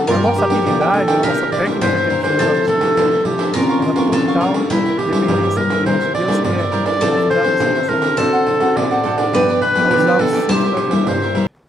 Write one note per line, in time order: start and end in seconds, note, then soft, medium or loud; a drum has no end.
0.07 0.63 G2 medium
0.07 0.47 F3 medium
0.07 0.47 A#3 medium
0.07 0.47 D4 medium
0.07 0.22 F4 soft
0.07 0.22 F4 medium
0.07 1.27 A#4 loud
0.07 0.22 A#4 soft
0.07 0.23 D5 medium
0.07 0.23 G5 medium
0.07 pandeiro medium
0.24 0.36 A#4 medium
0.24 0.36 D5 medium
0.24 0.37 G5 medium
0.24 pandeiro soft
0.36 0.96 G4 medium
0.36 muted cavaquinho stroke soft
0.36 pandeiro medium
0.50 0.90 F3 medium
0.50 0.90 A#3 medium
0.50 0.90 D4 medium
0.50 0.65 A#4 medium
0.50 0.65 D5 medium
0.50 0.64 G5 medium
0.50 pandeiro medium
0.66 1.21 D3 medium
0.66 0.79 F4 medium
0.66 0.80 A#4 medium
0.66 0.80 D5 medium
0.66 0.80 G5 medium
0.66 pandeiro medium
0.81 1.09 A#4 soft
0.81 1.07 D5 medium
0.81 1.06 G5 medium
0.81 pandeiro soft
0.94 1.19 F3 medium
0.94 1.19 A#3 medium
0.94 1.20 D4 medium
0.94 1.25 A4 medium
0.94 pandeiro medium
1.08 1.23 A#4 medium
1.08 1.22 D5 medium
1.08 1.22 G5 medium
1.08 pandeiro medium
1.23 1.79 C3 medium
1.23 1.63 E3 medium
1.23 1.63 A#3 medium
1.23 1.63 D4 medium
1.23 1.37 E4 soft
1.23 1.80 G4 loud
1.23 1.51 A#4 medium
1.23 1.38 A#4 soft
1.23 1.38 C5 medium
1.23 1.38 E5 medium
1.23 pandeiro medium
1.39 1.52 A#4 soft
1.39 1.53 C5 medium
1.39 1.52 E5 medium
1.39 pandeiro soft
1.52 1.65 D5 medium
1.52 muted cavaquinho stroke soft
1.52 pandeiro medium
1.66 2.06 E3 medium
1.66 2.06 A#3 medium
1.66 2.06 D4 medium
1.66 1.95 A#4 medium
1.66 1.95 C5 medium
1.66 1.94 E5 medium
1.66 pandeiro medium
1.81 2.37 G2 medium
1.81 2.39 G4 loud
1.81 2.22 C5 loud
1.81 pandeiro medium
1.97 2.09 A#4 medium
1.97 2.10 C5 medium
1.97 2.10 E5 medium
1.97 pandeiro soft
2.10 2.35 E3 medium
2.10 2.35 A#3 medium
2.10 2.35 D4 medium
2.10 2.23 E4 medium
2.10 2.24 A#4 medium
2.10 2.24 C5 medium
2.10 2.23 E5 medium
2.10 pandeiro medium
2.23 2.39 A#4 soft
2.23 2.64 C5 loud
2.23 2.38 C5 soft
2.23 2.38 E5 soft
2.23 pandeiro medium
2.38 2.95 C3 medium
2.38 2.79 F3 medium
2.38 2.79 A3 medium
2.38 2.79 E4 medium
2.38 2.52 F4 soft
2.38 3.58 A4 medium
2.38 2.53 A4 medium
2.38 2.53 C5 medium
2.38 2.53 E5 medium
2.38 pandeiro medium
2.54 2.67 A4 medium
2.54 2.67 C5 medium
2.54 2.67 E5 medium
2.54 pandeiro soft
2.68 3.27 A4 loud
2.68 muted cavaquinho stroke soft
2.68 pandeiro medium
2.81 3.21 F3 medium
2.81 3.21 A3 medium
2.81 3.21 E4 medium
2.81 2.96 A4 medium
2.81 2.96 C5 medium
2.81 2.95 E5 medium
2.81 pandeiro medium
2.97 3.52 C3 medium
2.97 3.10 F4 soft
2.97 3.11 A4 medium
2.97 3.11 C5 medium
2.97 3.11 E5 medium
2.97 pandeiro medium
3.11 3.39 A4 medium
3.11 3.38 C5 medium
3.11 3.37 E5 medium
3.11 pandeiro soft
3.25 3.50 F3 medium
3.25 3.50 A3 medium
3.25 3.50 E4 medium
3.25 3.54 G4 medium
3.25 pandeiro medium
3.38 3.54 A4 medium
3.38 3.53 C5 medium
3.38 3.53 E5 medium
3.38 pandeiro medium
3.54 4.10 C#3 medium
3.54 3.94 F3 medium
3.54 3.94 A#3 medium
3.54 3.94 C4 medium
3.54 3.68 F4 medium
3.54 4.40 F4 medium
3.54 4.14 A#4 loud
3.54 3.68 A#4 soft
3.54 3.69 C#5 medium
3.54 3.68 F5 medium
3.54 pandeiro medium
3.69 3.82 A#4 medium
3.69 3.82 C#5 medium
3.69 3.83 F5 medium
3.69 pandeiro soft
3.82 muted cavaquinho stroke soft
3.82 pandeiro medium
3.96 4.36 F3 medium
3.96 4.36 A#3 medium
3.96 4.37 C4 medium
3.96 4.26 A#4 medium
3.96 4.26 C#5 medium
3.96 4.25 F5 medium
3.96 pandeiro medium
4.12 4.68 C#3 medium
4.12 4.70 A4 loud
4.12 pandeiro medium
4.28 4.39 A#4 soft
4.28 4.40 C#5 medium
4.28 4.40 F5 medium
4.28 pandeiro soft
4.40 4.58 F3 medium
4.40 4.59 C4 medium
4.40 4.54 F4 medium
4.40 4.55 A#4 medium
4.40 4.54 C#5 medium
4.40 4.53 F5 medium
4.40 pandeiro medium
4.54 4.70 A#4 soft
4.54 4.69 C#5 soft
4.54 4.69 F5 soft
4.54 pandeiro medium
4.69 5.25 C3 medium
4.69 5.09 G3 medium
4.69 5.09 A#3 medium
4.69 4.84 E4 medium
4.69 5.10 E4 medium
4.69 5.00 E4 medium
4.69 6.69 G4 medium
4.69 4.84 A#4 medium
4.69 4.84 C5 medium
4.69 4.85 E5 medium
4.69 pandeiro medium
4.86 4.98 A#4 medium
4.86 4.99 C5 medium
4.86 4.99 E5 medium
4.86 pandeiro soft
4.98 5.58 G4 loud
4.98 muted cavaquinho stroke soft
4.98 pandeiro medium
5.11 5.52 G3 medium
5.11 5.52 A#3 medium
5.11 5.52 E4 medium
5.11 5.28 A#4 medium
5.11 5.27 C5 medium
5.11 5.27 E5 medium
5.11 pandeiro medium
5.28 5.83 G2 medium
5.28 5.42 E4 soft
5.28 5.42 A#4 medium
5.28 5.42 C5 medium
5.28 5.42 E5 medium
5.28 pandeiro medium
5.43 5.71 A#4 medium
5.43 5.70 C5 medium
5.43 5.69 E5 medium
5.43 pandeiro soft
5.56 5.74 G3 medium
5.56 5.74 A#3 medium
5.56 5.75 E4 medium
5.56 5.85 A#4 medium
5.56 pandeiro medium
5.70 5.85 A#4 medium
5.70 5.85 C5 medium
5.70 5.85 E5 medium
5.70 pandeiro medium
5.85 6.42 C3 medium
5.85 6.14 G3 medium
5.85 6.14 A#3 medium
5.85 5.99 E4 soft
5.85 6.14 E4 medium
5.85 6.00 A#4 medium
5.85 6.13 C5 medium
5.85 6.00 C5 medium
5.85 6.00 E5 soft
5.85 pandeiro medium
6.01 6.13 A#4 medium
6.01 6.14 C5 medium
6.01 6.14 E5 medium
6.01 pandeiro soft
6.14 6.42 D5 loud
6.14 muted cavaquinho stroke soft
6.14 pandeiro medium
6.28 6.68 G3 medium
6.28 6.68 A#3 medium
6.28 6.68 E4 medium
6.28 6.58 A#4 medium
6.28 6.57 C5 medium
6.28 6.56 E5 medium
6.28 pandeiro medium
6.44 6.99 G2 medium
6.44 6.85 D5 medium
6.44 pandeiro medium
6.58 6.71 A#4 medium
6.58 6.72 C5 medium
6.58 6.72 E5 medium
6.58 pandeiro soft
6.71 6.98 G3 soft
6.71 6.98 A#3 medium
6.71 6.85 E4 medium
6.71 6.98 E4 medium
6.71 6.86 A#4 medium
6.71 6.85 C5 medium
6.71 6.84 E5 medium
6.71 pandeiro medium
6.85 7.01 A#4 soft
6.85 7.00 C5 soft
6.85 7.27 D5 loud
6.85 7.00 E5 soft
6.85 pandeiro medium
7.01 7.58 F3 medium
7.01 7.30 C4 medium
7.01 7.30 E4 medium
7.01 7.15 F4 medium
7.01 8.21 A4 loud
7.01 7.15 A4 medium
7.01 7.30 A4 medium
7.01 7.15 C5 medium
7.01 7.15 E5 medium
7.01 pandeiro medium
7.17 7.29 A4 medium
7.17 7.29 C5 medium
7.17 7.29 E5 medium
7.17 pandeiro soft
7.29 7.90 C5 loud
7.29 muted cavaquinho stroke soft
7.29 pandeiro medium
7.43 7.84 C4 medium
7.43 7.84 E4 medium
7.43 7.58 A4 medium
7.43 7.84 A4 medium
7.43 7.58 C5 medium
7.43 7.57 E5 medium
7.43 pandeiro medium
7.59 8.15 C3 medium
7.59 7.73 F4 soft
7.59 7.73 A4 soft
7.59 7.74 C5 medium
7.59 7.74 E5 medium
7.59 pandeiro medium
7.75 8.02 A4 medium
7.75 8.01 C5 medium
7.75 8.00 E5 medium
7.75 pandeiro soft
7.88 8.06 C4 medium
7.88 8.06 E4 medium
7.88 8.07 A4 medium
7.88 8.20 A#4 medium
7.88 pandeiro medium
8.01 8.17 A4 medium
8.01 8.16 C5 medium
8.01 8.16 E5 medium
8.01 pandeiro medium
8.17 8.74 D3 medium
8.17 8.46 C4 medium
8.17 8.31 D4 soft
8.17 8.46 F#4 medium
8.17 8.78 A4 medium
8.17 8.31 A4 medium
8.17 8.46 A4 medium
8.17 9.34 C5 loud
8.17 8.32 C5 medium
8.17 8.31 F#5 soft
8.17 pandeiro medium
8.32 8.46 A4 medium
8.32 8.46 C5 medium
8.32 8.46 F#5 medium
8.32 pandeiro soft
8.46 muted cavaquinho stroke soft
8.46 pandeiro medium
8.60 9.00 C4 medium
8.60 9.00 F#4 medium
8.60 9.00 A4 medium
8.60 8.90 A4 medium
8.60 8.89 C5 medium
8.60 8.89 F#5 medium
8.60 pandeiro medium
8.76 9.31 A2 medium
8.76 9.17 D5 medium
8.76 pandeiro medium
8.91 9.03 A4 medium
8.91 9.04 C5 medium
8.91 9.04 F#5 medium
8.91 pandeiro soft
9.04 9.29 C4 medium
9.04 9.18 D4 medium
9.04 9.29 F#4 medium
9.04 9.18 A4 medium
9.04 9.29 A4 medium
9.04 9.18 C5 medium
9.04 9.17 F#5 medium
9.04 pandeiro medium
9.17 9.33 A4 soft
9.17 9.33 C5 soft
9.17 9.59 D5 loud
9.17 9.32 F#5 soft
9.17 pandeiro medium
9.33 9.89 G2 medium
9.33 9.61 F3 medium
9.33 9.61 B3 medium
9.33 9.61 D4 medium
9.33 9.47 F4 medium
9.33 9.48 G4 medium
9.33 10.49 B4 loud
9.33 9.48 B4 medium
9.33 9.48 D5 soft
9.33 pandeiro medium
9.48 9.62 G4 medium
9.48 9.62 B4 medium
9.48 9.62 D5 medium
9.48 pandeiro soft
9.62 10.22 B4 loud
9.62 muted cavaquinho stroke soft
9.62 pandeiro medium
9.75 10.15 F3 medium
9.75 10.15 B3 medium
9.75 10.16 D4 medium
9.75 9.91 G4 medium
9.75 9.90 B4 medium
9.75 9.90 D5 medium
9.75 pandeiro medium
9.91 10.47 D3 medium
9.91 10.05 F4 medium
9.91 10.05 G4 medium
9.91 10.06 B4 medium
9.91 10.05 D5 medium
9.91 pandeiro medium
10.07 10.35 G4 medium
10.07 10.34 B4 medium
10.07 10.33 D5 medium
10.07 pandeiro soft
10.19 10.37 F3 medium
10.19 10.38 B3 medium
10.19 10.38 D4 medium
10.19 10.49 A4 medium
10.19 pandeiro medium
10.33 10.49 G4 medium
10.33 10.49 B4 medium
10.33 10.48 D5 medium
10.33 pandeiro medium
10.49 11.04 C3 medium
10.49 10.76 G3 medium
10.49 10.77 A#3 medium
10.49 10.63 E4 soft
10.49 10.77 E4 medium
10.49 11.10 G4 medium
10.49 10.63 A#4 medium
10.49 11.47 C5 loud
10.49 10.63 C5 medium
10.49 10.63 E5 medium
10.49 pandeiro medium
10.64 10.77 A#4 medium
10.64 10.78 C5 medium
10.64 10.77 E5 medium
10.64 pandeiro soft
10.77 muted cavaquinho stroke soft
10.77 pandeiro medium
10.91 11.31 G3 medium
10.91 11.32 A#3 medium
10.91 11.32 E4 medium
10.91 11.21 A#4 medium
10.91 11.20 C5 medium
10.91 11.20 E5 medium
10.91 pandeiro medium
11.07 11.47 G2 medium
11.07 11.47 C5 medium
11.07 pandeiro medium
11.22 11.35 A#4 medium
11.22 11.35 C5 medium
11.22 11.35 E5 medium
11.22 pandeiro soft
11.35 11.47 G3 medium
11.35 11.47 A#3 medium
11.35 11.47 E4 medium
11.35 11.47 A#4 medium
11.35 11.47 C5 medium
11.35 11.47 E5 medium
11.35 pandeiro medium